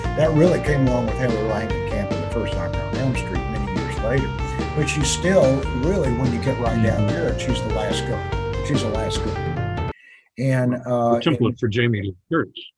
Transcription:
<<
  \new Staff \with { instrumentName = "Soft synth lead" } { \time 4/4 \key bes \major \tempo 4 = 145 r8 d''4 c''4 bes'4. | bes'8 d''4 d''2 r8 | r1 | r1 |
r8 d''4 c''4 bes'4 r8 | bes'4 g'8 a'2 r8 | }
  \new Staff \with { instrumentName = "Clean electric guitar" } { \time 4/4 \key bes \major f'8. a'16 g'8 f'8 a'8 g'8 f'8 f'8 | bes'8 g'8 a'8 bes'4 bes'8 c''8 bes'8 | g'8. bes'16 a'8 g'8 bes'8 a'8 g'8 g'8 | bes'8 c''8 d''8 bes'4 a'8 g'8 bes'8 |
f'8. a'16 g'8 f'8 bes'8 a'8 g'8 g'8 | bes'8 c''8 d''8 a'4 g'8 f'8 a'8 | }
  \new Staff \with { instrumentName = "Fingered electric bass" } { \clef bass \time 4/4 \key bes \major bes,,4 bes,,8 bes,,8 bes,,8 bes,,8 c,8 f,,8 | g,,4 g,,8 g,,8 g,,8 g,,8 a,,8 bes,,8 | c,4 c,8 c,8 c,8 c,8 d,8 d,8 | ees,4 ees,8 ees,8 ees,8 ees,8 f,8 a,,8 |
bes,,4 bes,,8 bes,,8 bes,,8 bes,,8 c,8 f,,8 | g,,4 g,,8 g,,8 f,,8 f,,8 g,,8 f,,8 | }
  \new DrumStaff \with { instrumentName = "Drums" } \drummode { \time 4/4 <hh bd>8 <hh bd>8 <hh sn>8 <hh bd>8 <hh bd>8 <hh bd>8 <hh sn>8 hh8 | <hh bd>8 <hh bd>8 <hh sn>8 <hh bd>8 <hh bd>8 <hh bd>8 <hh sn>8 <hho bd>8 | <hh bd>8 <hh bd>8 <hh sn>8 <hh bd>8 <hh bd>8 <hh bd>8 <hh sn>8 hh8 | <hh bd>8 <hh sn>8 <hh sn>8 <hh bd>8 <hh bd>8 <hh bd>8 <hh sn>8 hh8 |
<hh bd>8 <hh bd>8 <hh sn>8 <hh bd>8 <hh bd>8 <hh bd>8 <hh sn>8 hh8 | <hh bd>8 <hh bd>8 <hh sn>8 <hh bd>8 <bd sn>16 sn8 tommh16 toml8 tomfh16 tomfh16 | }
>>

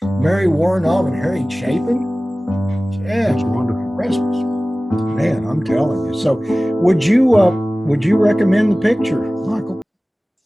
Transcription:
\new Staff \with { instrumentName = "Grand piano" } { \time 3/4 \key g \mixolydian \tempo 4 = 74 g,4 <b d' g'>4 <b d' g'>4 | g,4 <b d' g'>4 <b d' g'>4 | a,4 <a c' e'>4 <a c' e'>4 | a,4 <a c' e'>4 <a c' e'>4 | }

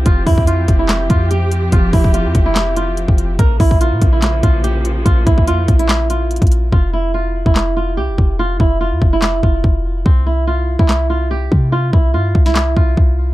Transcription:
<<
  \new Staff \with { instrumentName = "Nylon-string guitar" } { \time 4/4 \key bes \dorian \tempo 4 = 144 f'8 e'8 f'8. e'8. f'8 g'4 | f'8 e'8 f'8. e'8. f'4. | bes'8 e'8 f'8. e'8. f'8 g'4 | f'8 e'8 f'8. e'8. f'4. |
f'8 e'8 f'8. e'8. f'8 g'4 | f'8 e'8 f'8. e'8. f'4. | c'8 e'8 f'8. e'8. f'8 g'4 | f'8 e'8 f'8. e'8. f'4. | }
  \new Staff \with { instrumentName = "String section" } { \clef bass \time 4/4 \key bes \dorian <f c' g'>1~ | <f c' g'>1 | <des f bes>1~ | <des f bes>1 |
r1 | r1 | r1 | r1 | }
  \new Staff \with { instrumentName = "808-style bass" } { \clef bass \time 4/4 \key bes \dorian f,,8 f,4 f,,4 f,4. | f,,8 f,,8. f,16 f,,4.~ f,,16 f,,8. | bes,,8 bes,,8. bes,16 bes,,4 bes,,4. | bes,,8 bes,,8 f,8 bes,,4.~ bes,,16 bes,,8. |
f,,4.~ f,,16 f,,4~ f,,16 c,16 f,,16 f,,8~ | f,,8 f,,8. f,16 f,,4 f,,8 f,,4 | c,4.~ c,16 c,4.~ c,16 c8~ | c8 c,8 g,8 c,4 c,8 c,4 | }
  \new DrumStaff \with { instrumentName = "Drums" } \drummode { \time 4/4 <hh bd>8 <hho bd>16 bd16 hh8 <hh bd>8 <hc hh sn>8 <hh bd>8 hh8 hh8 | <hh bd>8 <hho bd>16 bd16 hh8 <hh bd>8 <hc hh sn>8 hh8 hh16 bd16 hh8 | <hh bd>8 <hho bd>16 bd16 hh8 <hh bd>8 <hc hh sn>8 <hh bd>8 hh8 hh8 | <hh bd>8 <hh bd>16 bd16 hh8 <hh bd>16 hh16 <hc hh sn>8 hh8 hh32 hh32 <hh bd>32 hh32 hh8 |
bd4 r8. bd16 <hc sn>4 r8 bd8 | r8 bd8 r8 bd8 <hc sn>8 bd8 bd4 | bd4 r8. bd16 <hc sn>4 r8 bd8 | r8 bd8 r8 bd16 sn16 <hc sn>8 bd8 bd4 | }
>>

